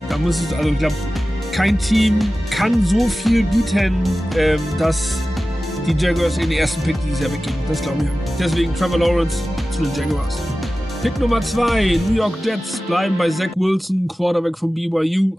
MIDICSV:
0, 0, Header, 1, 6, 480
1, 0, Start_track
1, 0, Key_signature, -1, "major"
1, 0, Tempo, 526316
1, 1538, Time_signature, 4, 2, 24, 8
1, 12348, End_track
2, 0, Start_track
2, 0, Title_t, "String machine"
2, 0, Program_c, 0, 50
2, 0, Note_on_c, 0, 67, 78
2, 0, Note_on_c, 0, 72, 71
2, 0, Note_on_c, 0, 77, 72
2, 0, Note_on_c, 0, 82, 85
2, 1501, Note_off_c, 0, 72, 0
2, 1519, Note_off_c, 0, 77, 0
2, 1519, Note_off_c, 0, 82, 0
2, 1533, Note_on_c, 0, 82, 90
2, 1537, Note_on_c, 0, 74, 74
2, 3422, Note_off_c, 0, 67, 0
2, 3436, Note_off_c, 0, 82, 0
2, 3438, Note_off_c, 0, 74, 0
2, 3462, Note_on_c, 0, 76, 71
2, 3464, Note_on_c, 0, 72, 71
2, 3465, Note_on_c, 0, 81, 85
2, 3466, Note_on_c, 0, 53, 81
2, 5361, Note_off_c, 0, 76, 0
2, 5362, Note_off_c, 0, 72, 0
2, 5377, Note_on_c, 0, 72, 76
2, 5377, Note_on_c, 0, 74, 71
2, 7265, Note_off_c, 0, 81, 0
2, 7278, Note_off_c, 0, 72, 0
2, 7278, Note_off_c, 0, 74, 0
2, 7298, Note_on_c, 0, 70, 74
2, 7298, Note_on_c, 0, 79, 91
2, 7300, Note_on_c, 0, 72, 76
2, 9185, Note_off_c, 0, 53, 0
2, 9199, Note_off_c, 0, 72, 0
2, 9225, Note_on_c, 0, 51, 78
2, 9226, Note_on_c, 0, 74, 73
2, 11101, Note_off_c, 0, 70, 0
2, 11101, Note_off_c, 0, 79, 0
2, 11122, Note_off_c, 0, 51, 0
2, 11122, Note_off_c, 0, 74, 0
2, 11133, Note_on_c, 0, 72, 65
2, 11134, Note_on_c, 0, 76, 68
2, 11135, Note_on_c, 0, 53, 73
2, 11135, Note_on_c, 0, 81, 78
2, 12348, Note_off_c, 0, 53, 0
2, 12348, Note_off_c, 0, 72, 0
2, 12348, Note_off_c, 0, 76, 0
2, 12348, Note_off_c, 0, 81, 0
2, 12348, End_track
3, 0, Start_track
3, 0, Title_t, "Analog polysynth"
3, 0, Program_c, 1, 90
3, 0, Note_on_c, 1, 55, 89
3, 0, Note_on_c, 1, 60, 80
3, 0, Note_on_c, 1, 62, 82
3, 0, Note_on_c, 1, 65, 78
3, 0, Note_on_c, 1, 70, 97
3, 1023, Note_off_c, 1, 55, 0
3, 1026, Note_off_c, 1, 60, 0
3, 1028, Note_off_c, 1, 62, 0
3, 1031, Note_off_c, 1, 65, 0
3, 1033, Note_off_c, 1, 70, 0
3, 1046, Note_on_c, 1, 55, 87
3, 1048, Note_on_c, 1, 60, 81
3, 1052, Note_on_c, 1, 62, 78
3, 1052, Note_on_c, 1, 65, 82
3, 1054, Note_on_c, 1, 70, 98
3, 1503, Note_off_c, 1, 55, 0
3, 1504, Note_off_c, 1, 60, 0
3, 1506, Note_off_c, 1, 62, 0
3, 1506, Note_off_c, 1, 65, 0
3, 1507, Note_off_c, 1, 70, 0
3, 1527, Note_on_c, 1, 55, 75
3, 1529, Note_on_c, 1, 62, 68
3, 1536, Note_on_c, 1, 63, 70
3, 1539, Note_on_c, 1, 65, 72
3, 1544, Note_on_c, 1, 72, 82
3, 2704, Note_off_c, 1, 55, 0
3, 2705, Note_off_c, 1, 62, 0
3, 2708, Note_off_c, 1, 63, 0
3, 2710, Note_off_c, 1, 65, 0
3, 2712, Note_off_c, 1, 72, 0
3, 2730, Note_on_c, 1, 55, 95
3, 2731, Note_on_c, 1, 62, 88
3, 2736, Note_on_c, 1, 63, 91
3, 2737, Note_on_c, 1, 65, 90
3, 2740, Note_on_c, 1, 70, 105
3, 2843, Note_off_c, 1, 55, 0
3, 2844, Note_off_c, 1, 62, 0
3, 2846, Note_off_c, 1, 63, 0
3, 2847, Note_off_c, 1, 65, 0
3, 2848, Note_off_c, 1, 70, 0
3, 2965, Note_on_c, 1, 55, 88
3, 2969, Note_on_c, 1, 62, 84
3, 2971, Note_on_c, 1, 63, 83
3, 2974, Note_on_c, 1, 65, 82
3, 2975, Note_on_c, 1, 70, 99
3, 3423, Note_off_c, 1, 55, 0
3, 3424, Note_off_c, 1, 62, 0
3, 3426, Note_off_c, 1, 63, 0
3, 3427, Note_off_c, 1, 65, 0
3, 3428, Note_off_c, 1, 70, 0
3, 3449, Note_on_c, 1, 55, 85
3, 3454, Note_on_c, 1, 60, 76
3, 3460, Note_on_c, 1, 64, 80
3, 3466, Note_on_c, 1, 65, 75
3, 3470, Note_on_c, 1, 69, 95
3, 4865, Note_off_c, 1, 55, 0
3, 4867, Note_off_c, 1, 60, 0
3, 4870, Note_off_c, 1, 64, 0
3, 4873, Note_off_c, 1, 65, 0
3, 4875, Note_off_c, 1, 69, 0
3, 4888, Note_on_c, 1, 55, 89
3, 4891, Note_on_c, 1, 60, 84
3, 4893, Note_on_c, 1, 64, 82
3, 4893, Note_on_c, 1, 65, 79
3, 4896, Note_on_c, 1, 69, 100
3, 5344, Note_off_c, 1, 55, 0
3, 5346, Note_off_c, 1, 60, 0
3, 5347, Note_off_c, 1, 64, 0
3, 5347, Note_off_c, 1, 65, 0
3, 5348, Note_off_c, 1, 69, 0
3, 5372, Note_on_c, 1, 53, 80
3, 5376, Note_on_c, 1, 60, 72
3, 5379, Note_on_c, 1, 62, 69
3, 6546, Note_off_c, 1, 53, 0
3, 6548, Note_off_c, 1, 60, 0
3, 6550, Note_off_c, 1, 62, 0
3, 6570, Note_on_c, 1, 53, 99
3, 6573, Note_on_c, 1, 60, 91
3, 6576, Note_on_c, 1, 62, 88
3, 6576, Note_on_c, 1, 64, 88
3, 6579, Note_on_c, 1, 69, 111
3, 6683, Note_off_c, 1, 53, 0
3, 6685, Note_off_c, 1, 60, 0
3, 6686, Note_off_c, 1, 62, 0
3, 6686, Note_off_c, 1, 64, 0
3, 6688, Note_off_c, 1, 69, 0
3, 6812, Note_on_c, 1, 53, 88
3, 6814, Note_on_c, 1, 60, 84
3, 6817, Note_on_c, 1, 62, 87
3, 6820, Note_on_c, 1, 64, 85
3, 6821, Note_on_c, 1, 69, 96
3, 7266, Note_off_c, 1, 53, 0
3, 7267, Note_off_c, 1, 60, 0
3, 7269, Note_off_c, 1, 62, 0
3, 7270, Note_off_c, 1, 64, 0
3, 7271, Note_off_c, 1, 69, 0
3, 7289, Note_on_c, 1, 55, 84
3, 7295, Note_on_c, 1, 60, 81
3, 7299, Note_on_c, 1, 62, 82
3, 7303, Note_on_c, 1, 65, 79
3, 7308, Note_on_c, 1, 70, 93
3, 8704, Note_off_c, 1, 55, 0
3, 8708, Note_off_c, 1, 60, 0
3, 8710, Note_off_c, 1, 62, 0
3, 8712, Note_off_c, 1, 65, 0
3, 8714, Note_off_c, 1, 70, 0
3, 8733, Note_on_c, 1, 55, 91
3, 8734, Note_on_c, 1, 60, 85
3, 8736, Note_on_c, 1, 62, 79
3, 8739, Note_on_c, 1, 65, 81
3, 8742, Note_on_c, 1, 70, 103
3, 9187, Note_off_c, 1, 55, 0
3, 9187, Note_off_c, 1, 60, 0
3, 9188, Note_off_c, 1, 62, 0
3, 9190, Note_off_c, 1, 65, 0
3, 9191, Note_off_c, 1, 70, 0
3, 9208, Note_on_c, 1, 55, 78
3, 9215, Note_on_c, 1, 62, 70
3, 9217, Note_on_c, 1, 63, 73
3, 9223, Note_on_c, 1, 65, 72
3, 9227, Note_on_c, 1, 72, 87
3, 10384, Note_off_c, 1, 55, 0
3, 10387, Note_off_c, 1, 62, 0
3, 10389, Note_off_c, 1, 63, 0
3, 10392, Note_off_c, 1, 65, 0
3, 10394, Note_off_c, 1, 72, 0
3, 10890, Note_on_c, 1, 55, 80
3, 10893, Note_on_c, 1, 62, 75
3, 10896, Note_on_c, 1, 63, 72
3, 10897, Note_on_c, 1, 65, 72
3, 10899, Note_on_c, 1, 70, 88
3, 11003, Note_off_c, 1, 55, 0
3, 11005, Note_off_c, 1, 62, 0
3, 11006, Note_off_c, 1, 63, 0
3, 11007, Note_off_c, 1, 65, 0
3, 11008, Note_off_c, 1, 70, 0
3, 11127, Note_on_c, 1, 55, 80
3, 11132, Note_on_c, 1, 60, 71
3, 11136, Note_on_c, 1, 64, 73
3, 11139, Note_on_c, 1, 65, 73
3, 11145, Note_on_c, 1, 69, 88
3, 12348, Note_off_c, 1, 55, 0
3, 12348, Note_off_c, 1, 60, 0
3, 12348, Note_off_c, 1, 64, 0
3, 12348, Note_off_c, 1, 65, 0
3, 12348, Note_off_c, 1, 69, 0
3, 12348, End_track
4, 0, Start_track
4, 0, Title_t, "Analog synth bass"
4, 0, Program_c, 2, 38
4, 0, Note_on_c, 2, 36, 96
4, 151, Note_off_c, 2, 36, 0
4, 219, Note_on_c, 2, 36, 97
4, 296, Note_off_c, 2, 36, 0
4, 461, Note_on_c, 2, 36, 89
4, 537, Note_off_c, 2, 36, 0
4, 821, Note_on_c, 2, 31, 81
4, 1053, Note_on_c, 2, 36, 77
4, 1067, Note_off_c, 2, 31, 0
4, 1134, Note_off_c, 2, 36, 0
4, 1420, Note_on_c, 2, 39, 85
4, 1712, Note_off_c, 2, 39, 0
4, 1780, Note_on_c, 2, 39, 93
4, 2072, Note_off_c, 2, 39, 0
4, 2142, Note_on_c, 2, 39, 98
4, 2217, Note_off_c, 2, 39, 0
4, 2379, Note_on_c, 2, 39, 91
4, 2456, Note_off_c, 2, 39, 0
4, 2739, Note_on_c, 2, 27, 86
4, 2856, Note_off_c, 2, 27, 0
4, 2861, Note_on_c, 2, 27, 42
4, 2955, Note_off_c, 2, 27, 0
4, 2974, Note_on_c, 2, 27, 85
4, 3340, Note_on_c, 2, 41, 104
4, 3354, Note_off_c, 2, 27, 0
4, 3632, Note_off_c, 2, 41, 0
4, 3699, Note_on_c, 2, 41, 90
4, 3991, Note_off_c, 2, 41, 0
4, 4060, Note_on_c, 2, 41, 94
4, 4136, Note_off_c, 2, 41, 0
4, 4301, Note_on_c, 2, 41, 87
4, 4377, Note_off_c, 2, 41, 0
4, 4658, Note_on_c, 2, 36, 80
4, 4895, Note_on_c, 2, 41, 80
4, 4908, Note_off_c, 2, 36, 0
4, 4975, Note_off_c, 2, 41, 0
4, 5260, Note_on_c, 2, 38, 84
4, 5552, Note_off_c, 2, 38, 0
4, 5619, Note_on_c, 2, 38, 98
4, 5911, Note_off_c, 2, 38, 0
4, 5980, Note_on_c, 2, 38, 96
4, 6057, Note_off_c, 2, 38, 0
4, 6218, Note_on_c, 2, 38, 90
4, 6295, Note_off_c, 2, 38, 0
4, 6578, Note_on_c, 2, 33, 80
4, 6816, Note_on_c, 2, 38, 82
4, 6830, Note_off_c, 2, 33, 0
4, 6895, Note_off_c, 2, 38, 0
4, 7060, Note_on_c, 2, 36, 43
4, 7156, Note_off_c, 2, 36, 0
4, 7183, Note_on_c, 2, 36, 86
4, 7473, Note_off_c, 2, 36, 0
4, 7535, Note_on_c, 2, 36, 100
4, 7830, Note_off_c, 2, 36, 0
4, 7900, Note_on_c, 2, 36, 96
4, 7976, Note_off_c, 2, 36, 0
4, 8141, Note_on_c, 2, 36, 91
4, 8217, Note_off_c, 2, 36, 0
4, 8498, Note_on_c, 2, 31, 82
4, 8737, Note_on_c, 2, 36, 78
4, 8750, Note_off_c, 2, 31, 0
4, 8816, Note_off_c, 2, 36, 0
4, 9101, Note_on_c, 2, 39, 85
4, 9392, Note_off_c, 2, 39, 0
4, 9461, Note_on_c, 2, 39, 96
4, 9752, Note_off_c, 2, 39, 0
4, 9822, Note_on_c, 2, 39, 96
4, 9897, Note_off_c, 2, 39, 0
4, 10061, Note_on_c, 2, 39, 94
4, 10137, Note_off_c, 2, 39, 0
4, 10421, Note_on_c, 2, 39, 99
4, 10535, Note_off_c, 2, 39, 0
4, 10541, Note_on_c, 2, 27, 46
4, 10635, Note_off_c, 2, 27, 0
4, 10655, Note_on_c, 2, 27, 96
4, 10950, Note_off_c, 2, 27, 0
4, 11022, Note_on_c, 2, 34, 85
4, 11098, Note_off_c, 2, 34, 0
4, 12348, End_track
5, 0, Start_track
5, 0, Title_t, "Downlifter"
5, 0, Program_c, 3, 103
5, 11135, Note_on_c, 3, 60, 67
5, 12348, Note_off_c, 3, 60, 0
5, 12348, End_track
6, 0, Start_track
6, 0, Title_t, "Drums"
6, 94, Note_on_c, 9, 36, 114
6, 96, Note_on_c, 9, 38, 118
6, 96, Note_on_c, 9, 42, 72
6, 186, Note_off_c, 9, 36, 0
6, 187, Note_off_c, 9, 38, 0
6, 187, Note_off_c, 9, 42, 0
6, 217, Note_on_c, 9, 42, 34
6, 309, Note_off_c, 9, 42, 0
6, 336, Note_on_c, 9, 46, 94
6, 428, Note_off_c, 9, 46, 0
6, 456, Note_on_c, 9, 63, 90
6, 459, Note_on_c, 9, 42, 50
6, 547, Note_off_c, 9, 63, 0
6, 550, Note_off_c, 9, 42, 0
6, 573, Note_on_c, 9, 36, 125
6, 577, Note_on_c, 9, 42, 73
6, 665, Note_off_c, 9, 36, 0
6, 668, Note_off_c, 9, 42, 0
6, 817, Note_on_c, 9, 46, 106
6, 909, Note_off_c, 9, 46, 0
6, 937, Note_on_c, 9, 63, 65
6, 938, Note_on_c, 9, 42, 47
6, 1028, Note_off_c, 9, 63, 0
6, 1029, Note_off_c, 9, 42, 0
6, 1053, Note_on_c, 9, 36, 118
6, 1057, Note_on_c, 9, 38, 116
6, 1058, Note_on_c, 9, 42, 77
6, 1144, Note_off_c, 9, 36, 0
6, 1148, Note_off_c, 9, 38, 0
6, 1149, Note_off_c, 9, 42, 0
6, 1175, Note_on_c, 9, 63, 68
6, 1266, Note_off_c, 9, 63, 0
6, 1297, Note_on_c, 9, 46, 92
6, 1388, Note_off_c, 9, 46, 0
6, 1417, Note_on_c, 9, 42, 47
6, 1508, Note_off_c, 9, 42, 0
6, 1533, Note_on_c, 9, 36, 121
6, 1536, Note_on_c, 9, 42, 73
6, 1624, Note_off_c, 9, 36, 0
6, 1628, Note_off_c, 9, 42, 0
6, 1775, Note_on_c, 9, 46, 100
6, 1867, Note_off_c, 9, 46, 0
6, 1896, Note_on_c, 9, 42, 50
6, 1898, Note_on_c, 9, 63, 57
6, 1988, Note_off_c, 9, 42, 0
6, 1989, Note_off_c, 9, 63, 0
6, 2012, Note_on_c, 9, 36, 109
6, 2014, Note_on_c, 9, 38, 115
6, 2014, Note_on_c, 9, 42, 72
6, 2103, Note_off_c, 9, 36, 0
6, 2105, Note_off_c, 9, 38, 0
6, 2106, Note_off_c, 9, 42, 0
6, 2138, Note_on_c, 9, 42, 32
6, 2229, Note_off_c, 9, 42, 0
6, 2254, Note_on_c, 9, 46, 92
6, 2345, Note_off_c, 9, 46, 0
6, 2378, Note_on_c, 9, 64, 78
6, 2379, Note_on_c, 9, 42, 48
6, 2381, Note_on_c, 9, 63, 91
6, 2469, Note_off_c, 9, 64, 0
6, 2470, Note_off_c, 9, 42, 0
6, 2472, Note_off_c, 9, 63, 0
6, 2492, Note_on_c, 9, 36, 115
6, 2496, Note_on_c, 9, 42, 74
6, 2583, Note_off_c, 9, 36, 0
6, 2587, Note_off_c, 9, 42, 0
6, 2617, Note_on_c, 9, 42, 30
6, 2709, Note_off_c, 9, 42, 0
6, 2734, Note_on_c, 9, 46, 103
6, 2825, Note_off_c, 9, 46, 0
6, 2855, Note_on_c, 9, 42, 44
6, 2862, Note_on_c, 9, 63, 65
6, 2946, Note_off_c, 9, 42, 0
6, 2953, Note_off_c, 9, 63, 0
6, 2973, Note_on_c, 9, 36, 117
6, 2975, Note_on_c, 9, 38, 116
6, 2976, Note_on_c, 9, 42, 75
6, 3064, Note_off_c, 9, 36, 0
6, 3066, Note_off_c, 9, 38, 0
6, 3067, Note_off_c, 9, 42, 0
6, 3099, Note_on_c, 9, 63, 68
6, 3190, Note_off_c, 9, 63, 0
6, 3215, Note_on_c, 9, 46, 90
6, 3306, Note_off_c, 9, 46, 0
6, 3341, Note_on_c, 9, 42, 45
6, 3432, Note_off_c, 9, 42, 0
6, 3454, Note_on_c, 9, 36, 120
6, 3457, Note_on_c, 9, 42, 74
6, 3545, Note_off_c, 9, 36, 0
6, 3549, Note_off_c, 9, 42, 0
6, 3697, Note_on_c, 9, 46, 96
6, 3788, Note_off_c, 9, 46, 0
6, 3819, Note_on_c, 9, 42, 48
6, 3826, Note_on_c, 9, 63, 60
6, 3910, Note_off_c, 9, 42, 0
6, 3917, Note_off_c, 9, 63, 0
6, 3934, Note_on_c, 9, 36, 110
6, 3937, Note_on_c, 9, 38, 108
6, 3938, Note_on_c, 9, 42, 72
6, 4025, Note_off_c, 9, 36, 0
6, 4028, Note_off_c, 9, 38, 0
6, 4029, Note_off_c, 9, 42, 0
6, 4060, Note_on_c, 9, 42, 34
6, 4151, Note_off_c, 9, 42, 0
6, 4178, Note_on_c, 9, 46, 87
6, 4269, Note_off_c, 9, 46, 0
6, 4299, Note_on_c, 9, 42, 47
6, 4300, Note_on_c, 9, 63, 87
6, 4391, Note_off_c, 9, 42, 0
6, 4391, Note_off_c, 9, 63, 0
6, 4414, Note_on_c, 9, 36, 112
6, 4418, Note_on_c, 9, 42, 72
6, 4505, Note_off_c, 9, 36, 0
6, 4509, Note_off_c, 9, 42, 0
6, 4659, Note_on_c, 9, 46, 101
6, 4751, Note_off_c, 9, 46, 0
6, 4777, Note_on_c, 9, 63, 64
6, 4781, Note_on_c, 9, 42, 46
6, 4868, Note_off_c, 9, 63, 0
6, 4872, Note_off_c, 9, 42, 0
6, 4895, Note_on_c, 9, 36, 116
6, 4897, Note_on_c, 9, 38, 110
6, 4897, Note_on_c, 9, 42, 77
6, 4986, Note_off_c, 9, 36, 0
6, 4988, Note_off_c, 9, 38, 0
6, 4989, Note_off_c, 9, 42, 0
6, 5022, Note_on_c, 9, 63, 60
6, 5114, Note_off_c, 9, 63, 0
6, 5136, Note_on_c, 9, 46, 93
6, 5227, Note_off_c, 9, 46, 0
6, 5259, Note_on_c, 9, 42, 48
6, 5350, Note_off_c, 9, 42, 0
6, 5375, Note_on_c, 9, 36, 111
6, 5377, Note_on_c, 9, 42, 78
6, 5466, Note_off_c, 9, 36, 0
6, 5469, Note_off_c, 9, 42, 0
6, 5618, Note_on_c, 9, 46, 95
6, 5709, Note_off_c, 9, 46, 0
6, 5739, Note_on_c, 9, 42, 49
6, 5743, Note_on_c, 9, 63, 61
6, 5830, Note_off_c, 9, 42, 0
6, 5834, Note_off_c, 9, 63, 0
6, 5855, Note_on_c, 9, 36, 103
6, 5857, Note_on_c, 9, 38, 108
6, 5857, Note_on_c, 9, 42, 75
6, 5946, Note_off_c, 9, 36, 0
6, 5948, Note_off_c, 9, 38, 0
6, 5949, Note_off_c, 9, 42, 0
6, 5977, Note_on_c, 9, 42, 35
6, 6069, Note_off_c, 9, 42, 0
6, 6096, Note_on_c, 9, 46, 87
6, 6188, Note_off_c, 9, 46, 0
6, 6216, Note_on_c, 9, 42, 50
6, 6219, Note_on_c, 9, 64, 71
6, 6224, Note_on_c, 9, 63, 82
6, 6308, Note_off_c, 9, 42, 0
6, 6310, Note_off_c, 9, 64, 0
6, 6316, Note_off_c, 9, 63, 0
6, 6335, Note_on_c, 9, 36, 110
6, 6338, Note_on_c, 9, 42, 75
6, 6426, Note_off_c, 9, 36, 0
6, 6429, Note_off_c, 9, 42, 0
6, 6577, Note_on_c, 9, 46, 102
6, 6668, Note_off_c, 9, 46, 0
6, 6689, Note_on_c, 9, 63, 56
6, 6701, Note_on_c, 9, 42, 49
6, 6780, Note_off_c, 9, 63, 0
6, 6792, Note_off_c, 9, 42, 0
6, 6815, Note_on_c, 9, 36, 107
6, 6820, Note_on_c, 9, 38, 118
6, 6820, Note_on_c, 9, 42, 77
6, 6906, Note_off_c, 9, 36, 0
6, 6911, Note_off_c, 9, 38, 0
6, 6911, Note_off_c, 9, 42, 0
6, 6937, Note_on_c, 9, 63, 66
6, 7028, Note_off_c, 9, 63, 0
6, 7058, Note_on_c, 9, 46, 85
6, 7149, Note_off_c, 9, 46, 0
6, 7178, Note_on_c, 9, 42, 48
6, 7270, Note_off_c, 9, 42, 0
6, 7294, Note_on_c, 9, 36, 119
6, 7297, Note_on_c, 9, 42, 78
6, 7385, Note_off_c, 9, 36, 0
6, 7388, Note_off_c, 9, 42, 0
6, 7537, Note_on_c, 9, 46, 97
6, 7629, Note_off_c, 9, 46, 0
6, 7657, Note_on_c, 9, 42, 51
6, 7658, Note_on_c, 9, 63, 58
6, 7748, Note_off_c, 9, 42, 0
6, 7749, Note_off_c, 9, 63, 0
6, 7775, Note_on_c, 9, 36, 108
6, 7775, Note_on_c, 9, 38, 114
6, 7775, Note_on_c, 9, 42, 77
6, 7866, Note_off_c, 9, 36, 0
6, 7866, Note_off_c, 9, 38, 0
6, 7866, Note_off_c, 9, 42, 0
6, 7899, Note_on_c, 9, 42, 36
6, 7990, Note_off_c, 9, 42, 0
6, 8017, Note_on_c, 9, 46, 85
6, 8108, Note_off_c, 9, 46, 0
6, 8136, Note_on_c, 9, 42, 54
6, 8136, Note_on_c, 9, 63, 86
6, 8227, Note_off_c, 9, 42, 0
6, 8228, Note_off_c, 9, 63, 0
6, 8255, Note_on_c, 9, 36, 114
6, 8258, Note_on_c, 9, 42, 78
6, 8346, Note_off_c, 9, 36, 0
6, 8349, Note_off_c, 9, 42, 0
6, 8496, Note_on_c, 9, 46, 98
6, 8587, Note_off_c, 9, 46, 0
6, 8618, Note_on_c, 9, 42, 49
6, 8618, Note_on_c, 9, 63, 57
6, 8709, Note_off_c, 9, 42, 0
6, 8710, Note_off_c, 9, 63, 0
6, 8735, Note_on_c, 9, 36, 108
6, 8736, Note_on_c, 9, 38, 119
6, 8737, Note_on_c, 9, 42, 86
6, 8826, Note_off_c, 9, 36, 0
6, 8827, Note_off_c, 9, 38, 0
6, 8828, Note_off_c, 9, 42, 0
6, 8854, Note_on_c, 9, 63, 60
6, 8945, Note_off_c, 9, 63, 0
6, 8979, Note_on_c, 9, 46, 88
6, 9071, Note_off_c, 9, 46, 0
6, 9099, Note_on_c, 9, 42, 52
6, 9191, Note_off_c, 9, 42, 0
6, 9215, Note_on_c, 9, 36, 118
6, 9216, Note_on_c, 9, 42, 84
6, 9306, Note_off_c, 9, 36, 0
6, 9307, Note_off_c, 9, 42, 0
6, 9336, Note_on_c, 9, 42, 38
6, 9428, Note_off_c, 9, 42, 0
6, 9456, Note_on_c, 9, 46, 96
6, 9547, Note_off_c, 9, 46, 0
6, 9569, Note_on_c, 9, 63, 53
6, 9573, Note_on_c, 9, 64, 84
6, 9576, Note_on_c, 9, 42, 53
6, 9660, Note_off_c, 9, 63, 0
6, 9664, Note_off_c, 9, 64, 0
6, 9668, Note_off_c, 9, 42, 0
6, 9693, Note_on_c, 9, 38, 117
6, 9693, Note_on_c, 9, 42, 83
6, 9694, Note_on_c, 9, 36, 103
6, 9784, Note_off_c, 9, 38, 0
6, 9784, Note_off_c, 9, 42, 0
6, 9786, Note_off_c, 9, 36, 0
6, 9818, Note_on_c, 9, 42, 37
6, 9909, Note_off_c, 9, 42, 0
6, 9936, Note_on_c, 9, 46, 88
6, 10027, Note_off_c, 9, 46, 0
6, 10053, Note_on_c, 9, 64, 74
6, 10057, Note_on_c, 9, 63, 82
6, 10058, Note_on_c, 9, 42, 55
6, 10144, Note_off_c, 9, 64, 0
6, 10148, Note_off_c, 9, 63, 0
6, 10150, Note_off_c, 9, 42, 0
6, 10174, Note_on_c, 9, 36, 114
6, 10175, Note_on_c, 9, 42, 79
6, 10265, Note_off_c, 9, 36, 0
6, 10266, Note_off_c, 9, 42, 0
6, 10297, Note_on_c, 9, 42, 35
6, 10388, Note_off_c, 9, 42, 0
6, 10414, Note_on_c, 9, 46, 102
6, 10414, Note_on_c, 9, 48, 62
6, 10505, Note_off_c, 9, 46, 0
6, 10505, Note_off_c, 9, 48, 0
6, 10535, Note_on_c, 9, 42, 53
6, 10536, Note_on_c, 9, 63, 68
6, 10626, Note_off_c, 9, 42, 0
6, 10627, Note_off_c, 9, 63, 0
6, 10652, Note_on_c, 9, 38, 123
6, 10653, Note_on_c, 9, 42, 81
6, 10653, Note_on_c, 9, 47, 76
6, 10654, Note_on_c, 9, 36, 114
6, 10743, Note_off_c, 9, 38, 0
6, 10744, Note_off_c, 9, 42, 0
6, 10744, Note_off_c, 9, 47, 0
6, 10745, Note_off_c, 9, 36, 0
6, 10775, Note_on_c, 9, 42, 37
6, 10775, Note_on_c, 9, 47, 67
6, 10779, Note_on_c, 9, 63, 65
6, 10866, Note_off_c, 9, 42, 0
6, 10866, Note_off_c, 9, 47, 0
6, 10871, Note_off_c, 9, 63, 0
6, 10891, Note_on_c, 9, 45, 93
6, 10891, Note_on_c, 9, 46, 90
6, 10982, Note_off_c, 9, 45, 0
6, 10982, Note_off_c, 9, 46, 0
6, 11013, Note_on_c, 9, 42, 52
6, 11013, Note_on_c, 9, 45, 83
6, 11105, Note_off_c, 9, 42, 0
6, 11105, Note_off_c, 9, 45, 0
6, 11613, Note_on_c, 9, 38, 106
6, 11704, Note_off_c, 9, 38, 0
6, 12348, End_track
0, 0, End_of_file